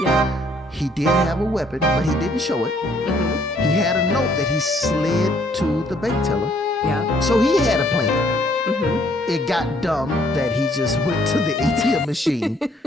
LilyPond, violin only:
\new Staff \with { instrumentName = "Violin" } { \time 4/4 \key c \minor \tempo 4 = 120 g''8 r4. g''8 r4 g''8 | \key ees \major bes'2 d''4 fes''4 | d''4. c''2 r8 | aes'2 c''4 d''4 |
c''4. bes'2 r8 | d''2 ees''4 f''4 | }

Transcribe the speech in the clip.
Yep. He did have a weapon, but he didn't show it. Mm-hmm. He had a note that he slid to the bank teller. Yep. So he had a plan. Mm-hmm. It got dumb that he just went to the ATM machine